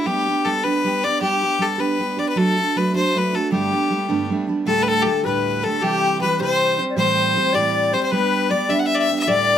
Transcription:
0.06 steel-string acoustic guitar G3 B3 D4 G4, fiddle G4
0.27 steel-string acoustic guitar B3 D4 G4
0.45 steel-string acoustic guitar G3 B3 D4 G4, fiddle A4
0.63 steel-string acoustic guitar G3 B3 D4 G4, fiddle B4
0.84 steel-string acoustic guitar G3 B3 D4 G4
1.04 steel-string acoustic guitar B3 D4 G4, fiddle D5
1.21 steel-string acoustic guitar G3 B3 D4 G4, fiddle G4
1.42 steel-string acoustic guitar B3 D4 G4
1.59 steel-string acoustic guitar G3 B3 D4 G4, fiddle A4
1.78 steel-string acoustic guitar G3 B3 D4 G4, fiddle B4
1.99 steel-string acoustic guitar G3 B3 D4 G4
2.17 steel-string acoustic guitar B3 D4 G4, fiddle D5
2.29 fiddle B4
2.36 steel-string acoustic guitar F#3 A3 D4 F#4, fiddle A4
2.58 steel-string acoustic guitar A3 D4 F#4
2.76 steel-string acoustic guitar F#3 A3 D4 F#4, fiddle B4
2.93 steel-string acoustic guitar F#3 A3 D4 F#4, fiddle C5
3.14 steel-string acoustic guitar F#3 A3 D4 F#4, fiddle B4
3.33 steel-string acoustic guitar A3 D4 F#4, fiddle A4
3.51 steel-string acoustic guitar G2 D3 G3 A3 B3 D4, fiddle G4
3.72 steel-string acoustic guitar G3 A3 B3 D4
3.90 steel-string acoustic guitar G3 A3 B3 D4
4.09 steel-string acoustic guitar G2 D3 G3 A3 B3 D4
4.30 steel-string acoustic guitar G3 A3 B3 D4
4.47 steel-string acoustic guitar G3 A3 B3 D4
4.65 steel-string acoustic guitar D2 A2 D3 G3 A3 G4, flute A4, fiddle A4
4.83 fiddle B4
4.88 fiddle A4, flute A4
5.02 steel-string acoustic guitar D3 G3, fiddle G4
5.07 steel-string acoustic guitar A3 G4, fiddle A4
5.23 steel-string acoustic guitar D2 A2 D3 G3 A3 G4, flute B4, fiddle B4
5.63 steel-string acoustic guitar D3 G3 A3 G4, flute A4, fiddle A4
5.81 steel-string acoustic guitar C3 E3 G3 C4 G4, flute G4, fiddle G4
6.20 steel-string acoustic guitar E3 G3 C4 G4, flute B4, fiddle B4
6.40 steel-string acoustic guitar C3 E3 G3 C4 G4, flute C5, fiddle C5
6.78 steel-string acoustic guitar G3 C4 G4
6.90 flute D5
6.96 steel-string acoustic guitar A2 E3 G3 C4 G4, flute C5, fiddle C5
7.35 steel-string acoustic guitar E3 G3 C4 G4
7.53 steel-string acoustic guitar A2 E3 G3 C4 G4, flute D5, fiddle D5
7.92 steel-string acoustic guitar G3 C4 G4, flute C5, fiddle C5
8.03 fiddle C5
8.11 steel-string acoustic guitar G3 B3 D4 G4, flute B4, fiddle B4
8.50 steel-string acoustic guitar G3 B3 D4 G4, flute D5, fiddle D5
8.69 steel-string acoustic guitar G3 B3 D4 G4, fiddle E5, flute E5
8.79 fiddle F#5
8.85 flute E5, fiddle E5
8.95 fiddle D5, flute E5
9.01 fiddle E5
9.09 steel-string acoustic guitar B3 D4 G4
9.19 fiddle E5
9.27 steel-string acoustic guitar D2 A2 D3 G3 A3 G4, flute D5, fiddle D5

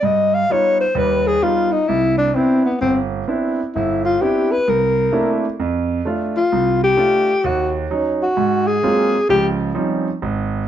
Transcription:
0.03 grand piano G2, alto saxophone D#5
0.34 alto saxophone F5
0.50 grand piano G3 B3 D#4 F4, alto saxophone C#5
0.81 alto saxophone C5
0.95 grand piano D#2 G3, alto saxophone B4
1.27 alto saxophone G#4
1.43 grand piano G3 B3 D#4 F4, alto saxophone F4
1.72 alto saxophone D#4
1.88 grand piano C2, alto saxophone E4
2.18 alto saxophone D4
2.35 grand piano B3 C4 D4 E4, alto saxophone C4
2.65 alto saxophone B3
2.81 grand piano G1, alto saxophone C4
3.28 grand piano B3 C4 D4 E4
3.75 grand piano G1, alto saxophone E4
4.05 alto saxophone F4
4.21 grand piano B3 C4 D4 E4, alto saxophone G4
4.51 alto saxophone B4
4.68 grand piano C2, alto saxophone A#4
5.12 grand piano A3 A#3 C4 D4 E4
5.60 grand piano F2
6.05 grand piano A3 D4 F4
6.36 alto saxophone F4
6.52 grand piano C2
6.84 alto saxophone G4
6.97 grand piano A3 D4 F4
7.44 grand piano D#2, alto saxophone F#4
7.90 grand piano F#3 C#4 D#4
8.23 alto saxophone F#4
8.37 grand piano G#2
8.67 alto saxophone G#4
8.83 grand piano F#3 G#3 A#3 C4 F4
9.29 grand piano C#2 F3, alto saxophone G4
9.75 grand piano F3 G3 C4 C#4 D#4
10.22 grand piano G#1

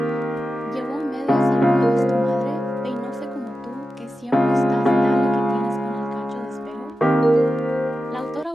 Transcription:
Already playing: upright piano D#3 A#3 C4 G4
1.28 upright piano C#3 G#3 C4 F4
1.62 upright piano C#3 G#3 C4 F4
1.83 vibraphone A#4
1.97 vibraphone C5
4.32 upright piano C#3 G#3 C4 F4
4.85 upright piano C#3 G#3 C4 F4
7.01 upright piano D#3 A#3 C4 G4
7.23 vibraphone A#4
7.36 vibraphone C5

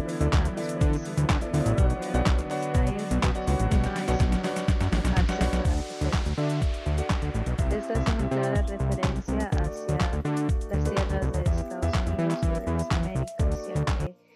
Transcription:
Already playing: analog synth pad D3 E3 B3 E4, grand piano E4 A4 D5
0.09 open hi-hat, shaker
0.21 analog synth bass D2, grand piano E4 A4 D5, closed hi-hat, shaker
0.32 analog synth bass D2, kick, snare, clap, shaker
0.45 closed hi-hat, shaker
0.57 grand piano E4 A4 D5, open hi-hat, shaker
0.69 closed hi-hat, shaker
0.81 analog synth bass D3, kick, shaker
0.93 closed hi-hat, shaker
1.05 open hi-hat, shaker
1.17 analog synth bass D2, closed hi-hat, shaker
1.29 analog synth bass D3, kick, snare, clap, shaker
1.41 grand piano E4 A4 D5, closed hi-hat, shaker
1.53 analog synth bass D2, grand piano E4 A4 D5, open hi-hat, shaker
1.66 analog synth bass A1, closed hi-hat, shaker
1.78 analog synth bass B1, analog synth pad D3 F#3 D4, grand piano D4 F#4 B4 C#5 F#5, kick, shaker
1.90 closed hi-hat, shaker
2.02 open hi-hat, shaker
2.14 analog synth bass B1, grand piano D4 F#4 B4 C#5 F#5, closed hi-hat, shaker
2.26 analog synth bass B1, kick, snare, clap, shaker
2.39 closed hi-hat, shaker
2.50 grand piano D4 F#4 B4 C#5 F#5, clap, open hi-hat, shaker
2.63 closed hi-hat, shaker
2.74 analog synth bass B2, kick, shaker
2.87 closed hi-hat, shaker
2.99 open hi-hat, shaker
3.11 analog synth bass B1, closed hi-hat, shaker
3.23 analog synth bass B2, kick, snare, clap, shaker
3.35 grand piano D4 F#4 B4 C#5 F#5, closed hi-hat, shaker
3.47 analog synth bass C#2, grand piano D4 F#4 B4 C#5 F#5, open hi-hat, shaker
3.60 analog synth bass A1, closed hi-hat, shaker
3.71 analog synth bass B1, grand piano D4 F#4 B4 C#5 F#5, kick, snare, shaker
3.84 snare, closed hi-hat, shaker
3.96 snare, open hi-hat, shaker
4.08 analog synth bass B1, grand piano D4 F#4 B4 C#5 F#5, snare, closed hi-hat, shaker
4.20 analog synth bass B1, kick, snare, clap, shaker
4.32 snare, closed hi-hat, shaker
4.44 grand piano D4 F#4 B4 C#5 F#5, snare, clap, open hi-hat, shaker
4.56 snare, closed hi-hat, shaker
4.68 kick, snare, shaker
4.80 analog synth bass F#2, snare, closed hi-hat, shaker
4.92 analog synth bass A1, snare, open hi-hat, shaker
5.04 analog synth bass B1, snare, closed hi-hat, shaker
5.17 analog synth bass A1, kick, snare, clap, shaker
5.29 grand piano D4 F#4 B4 C#5 F#5, snare, closed hi-hat, shaker
5.41 analog synth bass B1, grand piano D4 F#4 B4 C#5 F#5, snare, open hi-hat, shaker
5.53 analog synth bass B1, snare, closed hi-hat, shaker
5.65 analog synth bass D2, grand piano D4 F#4 A4 F#5, kick, downlifter, shaker
5.77 closed hi-hat, shaker
5.90 shaker
6.01 analog synth bass D2, closed hi-hat, shaker
6.13 kick, snare, clap, shaker
6.26 analog synth bass D2, closed hi-hat, shaker
6.38 analog synth bass D3, grand piano D4 F#4 A4 E5, shaker
6.50 closed hi-hat, shaker
6.62 kick, shaker
6.74 closed hi-hat, shaker
6.86 analog synth bass D2, shaker
6.98 grand piano D4 F#4 A4 F#5, closed hi-hat, shaker
7.09 kick, snare, clap, shaker
7.22 analog synth bass D2, closed hi-hat, shaker
7.35 analog synth bass A1, shaker
7.46 analog synth bass B1, closed hi-hat, shaker
7.58 analog synth bass C2, grand piano C4 E4 G4 E5, kick, shaker
7.71 closed hi-hat, shaker
7.83 shaker
7.95 analog synth bass C2, grand piano C4 E4 G4 E5, closed hi-hat, shaker
8.06 kick, snare, clap, shaker
8.19 analog synth bass C2, grand piano C4 E4 G4 E5, closed hi-hat, shaker
8.31 analog synth bass C3, shaker
8.43 closed hi-hat, shaker
8.55 kick, shaker
8.68 closed hi-hat, shaker
8.79 analog synth bass C2, shaker
8.92 closed hi-hat, shaker
9.03 analog synth bass C2, kick, snare, clap, shaker
9.16 closed hi-hat, shaker
9.28 analog synth bass C2, shaker
9.40 closed hi-hat, shaker
9.52 analog synth bass D2, grand piano A3 D4 F#4 D5, kick, shaker
9.64 closed hi-hat, shaker
9.77 shaker
9.89 analog synth bass D2, closed hi-hat, shaker
10.00 kick, snare, clap, shaker
10.13 analog synth bass D2, closed hi-hat, shaker
10.25 analog synth bass D3, grand piano A3 D4 F#4 D5, shaker
10.37 closed hi-hat, shaker
10.49 kick, shaker
10.61 closed hi-hat, shaker
10.73 analog synth bass D2, shaker
10.85 grand piano A3 D4 F#4 B4, closed hi-hat, shaker
10.97 kick, snare, clap, shaker
11.10 analog synth bass D2, closed hi-hat, shaker
11.22 analog synth bass C2, shaker
11.34 analog synth bass D2, closed hi-hat, shaker
11.46 analog synth bass E2, grand piano B3 E4 G4 E5, kick, shaker
11.58 closed hi-hat, shaker
11.70 shaker
11.82 analog synth bass E2, grand piano B3 E4 G4 E5, closed hi-hat, shaker
11.94 kick, snare, clap, shaker
12.06 analog synth bass E2, grand piano B3 E4 G4 E5, closed hi-hat, shaker
12.18 analog synth bass E3, shaker
12.31 clap, closed hi-hat, shaker
12.43 analog synth bass E3, kick, shaker
12.55 closed hi-hat, shaker
12.67 analog synth bass E2, grand piano B5, shaker
12.79 closed hi-hat, shaker
12.91 analog synth bass E2, kick, snare, clap, shaker
13.03 closed hi-hat, shaker
13.15 analog synth bass C2, shaker
13.28 closed hi-hat, shaker
13.39 analog synth bass D2, grand piano A3 D4 F#4 D5, kick, shaker
13.52 closed hi-hat, shaker
13.64 shaker
13.75 analog synth bass D2, closed hi-hat, shaker
13.87 kick, snare, clap, shaker
14.00 analog synth bass D2, closed hi-hat, shaker

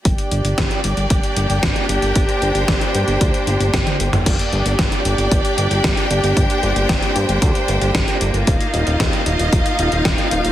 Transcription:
0.05 analog synth bass G1, string section A#3 D4 G4 D5 G5, kick, closed hi-hat
0.18 closed hi-hat
0.31 analog synth bass G1, closed hi-hat
0.45 analog synth bass G1, closed hi-hat
0.58 analog synth bass G1, kick, snare, closed hi-hat
0.71 closed hi-hat
0.84 analog synth bass G1, closed hi-hat
0.97 analog synth bass G1, closed hi-hat
1.10 analog synth bass G1, kick, closed hi-hat
1.24 closed hi-hat
1.37 analog synth bass G1, closed hi-hat
1.50 analog synth bass G1, closed hi-hat
1.63 analog synth bass G1, kick, snare, closed hi-hat
1.76 closed hi-hat
1.89 analog synth bass G1, closed hi-hat
2.02 analog synth bass G1, closed hi-hat
2.15 analog synth bass G1, string section C5, kick, closed hi-hat
2.29 closed hi-hat
2.42 analog synth bass G1, closed hi-hat
2.55 analog synth bass G1, closed hi-hat
2.68 analog synth bass G1, kick, snare, closed hi-hat
2.81 closed hi-hat
2.95 analog synth bass G2, closed hi-hat
3.08 analog synth bass G1, closed hi-hat
3.21 analog synth bass D2, kick, closed hi-hat
3.34 closed hi-hat
3.47 analog synth bass G1, closed hi-hat
3.60 analog synth bass G1, closed hi-hat
3.74 analog synth bass G1, kick, snare, closed hi-hat, high tom
3.87 closed hi-hat, high tom
4.00 analog synth bass G1, closed hi-hat
4.13 analog synth bass G1, closed hi-hat, mid tom
4.26 analog synth bass G1, string section A#3 D4 G4 D5 G5, kick, closed hi-hat, crash
4.39 closed hi-hat
4.53 analog synth bass G1, closed hi-hat
4.66 analog synth bass G1, closed hi-hat
4.79 analog synth bass G1, kick, snare, closed hi-hat
4.92 closed hi-hat
5.05 analog synth bass G1, closed hi-hat
5.18 analog synth bass G1, closed hi-hat
5.31 analog synth bass G1, kick, closed hi-hat
5.45 closed hi-hat
5.58 analog synth bass G1, closed hi-hat
5.71 analog synth bass G1, closed hi-hat
5.84 analog synth bass G1, kick, snare, closed hi-hat
5.97 closed hi-hat
6.11 analog synth bass G1, closed hi-hat
6.24 analog synth bass G1, closed hi-hat
6.37 analog synth bass G1, string section C5, kick, closed hi-hat
6.50 closed hi-hat
6.63 analog synth bass G1, closed hi-hat
6.76 analog synth bass G1, closed hi-hat
6.89 analog synth bass G1, kick, snare, closed hi-hat
7.03 closed hi-hat
7.16 analog synth bass G2, closed hi-hat
7.29 analog synth bass G1, closed hi-hat
7.42 analog synth bass D2, kick, closed hi-hat
7.55 closed hi-hat
7.68 analog synth bass G1, closed hi-hat
7.81 analog synth bass G1, closed hi-hat
7.95 analog synth bass G1, kick, snare, closed hi-hat
8.08 closed hi-hat
8.21 analog synth bass G1, closed hi-hat
8.34 analog synth bass G1, closed hi-hat
8.47 analog synth bass D#1, string section D#4 F4 D#5 F5, kick, closed hi-hat
8.61 closed hi-hat
8.74 analog synth bass D#1, closed hi-hat
8.87 analog synth bass D#1, closed hi-hat
9.00 analog synth bass D#1, kick, snare, closed hi-hat
9.13 closed hi-hat
9.26 analog synth bass D#1, closed hi-hat
9.39 analog synth bass D#1, closed hi-hat
9.53 analog synth bass D#1, kick, closed hi-hat
9.66 closed hi-hat
9.79 analog synth bass D#1, closed hi-hat
9.92 analog synth bass D#1, closed hi-hat
10.05 analog synth bass D#1, kick, snare, closed hi-hat
10.18 closed hi-hat
10.31 analog synth bass D#1, closed hi-hat
10.45 analog synth bass D#1, closed hi-hat

